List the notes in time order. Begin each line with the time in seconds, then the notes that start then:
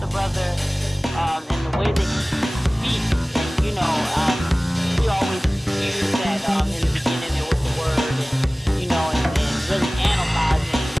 Already playing: G1
0.11 open hi-hat
0.34 G1, open hi-hat
0.57 open hi-hat
0.81 open hi-hat
1.04 E1, snare, open hi-hat
1.27 open hi-hat
1.50 C2, kick, snare
1.73 mid tom
1.85 floor tom
1.96 D2, kick, crash
2.09 snare
2.20 open hi-hat
2.32 D2
2.42 snare, open hi-hat
2.55 B1
2.65 A1, kick, open hi-hat
2.88 open hi-hat
3.12 E2, kick
3.35 D2, snare, open hi-hat
3.58 D2, kick, open hi-hat
3.81 D2, open hi-hat
3.94 snare
4.05 open hi-hat
4.16 D2
4.28 snare, open hi-hat
4.40 E2
4.51 F2, kick, open hi-hat
4.75 open hi-hat
4.98 C2, kick, open hi-hat
5.21 F#2, snare, open hi-hat
5.44 G2, kick, open hi-hat
5.67 G2, open hi-hat
5.90 open hi-hat
6.02 G2
6.13 snare, open hi-hat
6.25 G3
6.37 open hi-hat
6.48 G3
6.59 kick, open hi-hat
6.83 D2, kick, open hi-hat
7.05 B2, snare, open hi-hat
7.29 C#2, open hi-hat
7.52 C2, kick, open hi-hat
7.63 snare
7.74 open hi-hat
7.86 C2
7.97 snare, open hi-hat
8.10 C3
8.21 open hi-hat
8.32 C3
8.43 kick, open hi-hat
8.67 G2, kick, open hi-hat
8.90 E2, snare, open hi-hat
9.13 C2, snare
9.24 floor tom
9.35 D2, kick, open hi-hat, crash
9.48 snare
9.59 open hi-hat
9.70 D2
9.82 snare, open hi-hat
9.93 A#1
10.05 A1, kick, crash
10.51 E2, kick, open hi-hat
10.73 C2, snare, open hi-hat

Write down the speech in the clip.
the brother um and the way that he speaks and you know, um we always use that um in the beginning there was the word and you know and and really analyzing